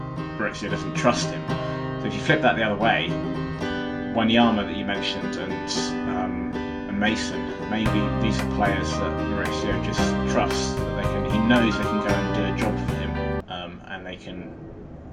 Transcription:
Already playing: C3 D#3 C4 D#4 G4
0.16 D#3 C4 D#4 G4
0.68 D#3 C4 D#4 G4
0.95 D#3 C4 D#4 G4
1.10 C4 D#4 G4
1.20 D#3 C4 D#4 G4
1.48 C3 D#3 C4 D#4 G4
2.27 D#3 C4 D#4 G4
2.80 D#3 C4 D#4 G4
3.08 D#3 C4 D#4 G4
3.23 C4 D#4 G4
3.34 D#3 C4 D#4 G4
3.60 B3 D4 G4 B4
4.40 B3 D4 G4 B4
4.94 B3 D4 G4 B4
5.21 B3 D4 G4 B4
5.38 D4 G4 B4
5.49 B3 D4 G4 B4
5.75 B3 D4 G4 B4
6.53 B3 D4 G4 B4
7.05 B3 D4 G4 B4
7.32 B3 D4 G4 B4
7.48 D4 G4 B4
7.59 B3 D4 G4 B4
7.85 C2 C3 G3 C4 D#4 G4 C5 D#5, cajon bass
8.02 cajon slap
8.14 cajon slap
8.28 cajon slap
8.39 cajon slap
8.55 cajon slap
8.64 D#2 C4 D#4 G4 C5, cajon bass
8.83 cajon slap
8.90 G4 C5 D#5, cajon slap
9.09 cajon slap
9.17 C4 D#4 G4 C5
9.36 cajon slap
9.44 C4 D#4 G4 C5, cajon slap
9.60 C4 D#4 G4 C5, cajon slap
9.71 A#1 C4 D#4 G4 C5, cajon slap
9.88 cajon slap
9.97 C2 C3 G3 C4 D#4 G4 C5 F5, cajon bass
10.15 cajon slap
10.25 cajon slap
10.40 C2, cajon slap
10.51 cajon slap
10.66 cajon slap
10.77 G#1 C4 D#4 G4 C5, cajon bass
10.93 cajon slap
11.02 G1 G4 C5 D#5, cajon bass
11.20 cajon slap
11.30 C2 C4 D#4 G4 C5 G5 A#5, cajon bass
11.45 C6, cajon slap
11.55 C4 D#4 G4 C5 C6 D#6, cajon slap
11.71 C4 D#4 G4 C5 F6, cajon slap
11.82 C4 D#4 G4 C5 C6 D#6, cajon bass
11.98 C6, cajon slap
12.07 B1 G3 B3 D4 G4 B4 D5, cajon bass
12.36 cajon slap
12.51 cajon slap
12.61 cajon slap
12.77 cajon slap
12.88 D2 B3 D4 G4 B4, cajon bass
13.05 cajon slap
13.15 G4 B4 D5, cajon slap
13.31 cajon slap

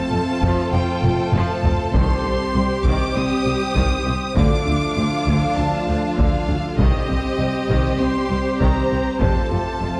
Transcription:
Already playing: F3 A3 C4 F4 A4 C5 A5
0.12 F1 F2 A3 C4
0.42 F1 F2 F3, taiko
0.73 F1 F2 C4 F4 G5
1.03 F1 F2 A3 C4, taiko mid
1.33 F1 F2 F3 A5, taiko low-mid
1.64 F1 F2 C4 F4, taiko low
1.93 C2 C3 D#3 G3 C4 G4 C5 C6, taiko
2.24 C2 C4
2.54 C2 G3 G4
2.85 C2 C3 D#3 D6, taiko
3.15 C2 C4 D#6
3.45 C2 G3
3.75 C2 C3 D#3, taiko
4.06 C2 C4
4.36 D2 D3 F3 A3 D4 F4 A4 F5 D6, taiko
4.66 D2 A3 D4
4.97 D2 F3 A3
5.27 D2 D3, taiko
5.57 D2 A3 D4 A5
5.88 D2 F3 A3
6.18 D2 D3 F5, taiko
6.49 D2 A3 D4
6.78 C2 C3 D#3 G3 C4 G4 C5 D#5, taiko
7.09 C2 C4
7.39 C2 G3
7.69 C2 C3 D#3, taiko
7.99 C2 C4 C6
8.30 C2 G3
8.60 C2 C3 D#3 A#5, taiko
8.90 C2 C4
9.21 F1 F2 C3 F3 A3 F4 A4 A5, taiko
9.51 F1 F2 A3 F4
9.81 F1 F2 F3 C4 F4

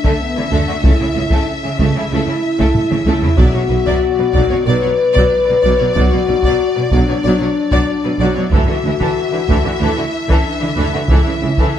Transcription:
Already playing: D4 E5
0.04 D3 A3 A4, taiko
0.22 B3
0.37 D3 A3 E4
0.43 C#4
0.51 D2 D3 A3 A4
0.63 D4
0.68 D3 A3 F#4
0.83 C#2 C#3 A3 E4 A4, taiko
1.00 C#3 A3 E4
1.15 C#2 C#3 A3 C#4
1.30 C#3 A3 A4, taiko
1.47 C#4
1.64 C#3 A3 C#4
1.79 C#2 C#3 A3 A4, taiko
1.95 C#3 A3 E4
2.10 C#2 C#3 A3 E4 A4
2.27 C#3 A3 E4
2.59 C#3 A3 A4, taiko
2.75 taiko low-mid
2.91 C#3 A3 C#4, taiko mid
3.06 C#2 C#3 A3 E4 A4, taiko high
3.22 C#3 A3 E4, taiko low
3.37 B1 B2 F#3 F#4 D5, taiko
3.54 B2 F#3 C#5
3.69 B1 B2 F#3 B4
3.86 B2 F#3 D5, taiko
4.03 D5
4.18 B2 F#3 B4
4.33 B1 B2 F#3 D5, taiko
4.50 B2 F#3 C#5
4.66 B1 B2 F#3 B4 D5
4.82 B2 F#3 C#5
5.13 B2 D5, taiko
5.17 F#3
5.44 B4
5.49 B2 F#3
5.61 B1 B2 D5
5.66 F#3
5.77 B2 C#5
5.83 F#3
5.93 B1 B2 F#4 D5, taiko
5.98 F#3
6.10 B2 F#3 C#5
6.26 B1 B2 B4
6.30 F#3
6.43 B2 F#3 D5, taiko
6.75 B2 F#3 B4
6.91 B1 B2 F#3 D4 D5, taiko
7.08 B2 F#3 C#5
7.23 B1 B2 F#3 D5
7.40 B2 F#3 C#5
7.71 B2 F#3 D5, taiko
8.04 B2 F#3 B4
8.19 B1 B2 F#3 D5
8.35 B2 F#3 C#5
8.52 D2 D3 E3 F#4 A4 E5, taiko
8.67 D3 E3 F#4
8.83 D2 D3 E3 E4
9.00 D3 E3 A4, taiko
9.32 D3 E3 E4
9.48 D2 D3 E3 A4, taiko
9.65 D3 E3 F#4
9.80 D2 D3 E3 E4 A4
9.97 D3 E3 F#4
10.29 D3 E3 C#4 A4, taiko
10.46 D4
10.61 D3 E3 E4
10.77 D2 D3 E3 A4
10.94 D3 E3 F#4
11.09 C#2 C#3 E3 E4 A4, taiko
11.25 C#3 E3 E4
11.41 C#2 C#3 E3 C#4
11.58 C#3 E3 A4, taiko

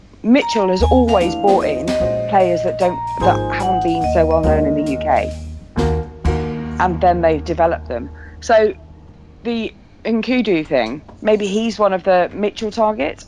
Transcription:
0.42 A#5
0.80 D#2 G#5, open hi-hat
1.07 F5, snare
1.20 E3 A3 D4 G4 B4, closed hi-hat
1.47 F3 A#3 D#4 G#4 C5, snare, open hi-hat
1.61 D#5, open hi-hat
1.87 D#5, snare, ride
2.00 A#1 G#3 C#4 F#4 C5 D#5
2.40 open hi-hat
2.80 A#5, closed hi-hat
3.07 open hi-hat
3.20 G#1 F3 A#3 D#4 G#4 C5 G#5, open hi-hat
3.60 F#5, closed hi-hat
3.88 open hi-hat
4.01 D#2 D#5, open hi-hat
4.31 D#5
4.43 D#2 D#3 G#3 C#4 F#4 A#4, open hi-hat
4.86 closed hi-hat
5.16 open hi-hat
5.31 open hi-hat
5.61 muted upright bass stroke
5.76 D#2 D#3 A#3 F#4 A#4, kick, snare
6.24 D#2 D#3 A#3 F#4 A#4, kick, crash

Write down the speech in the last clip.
Mitchell has always brought in players that don't that haven't been so well known in the UK, and then they've developed them. So the N'Koudou thing, maybe he's one of the Mitchell targets.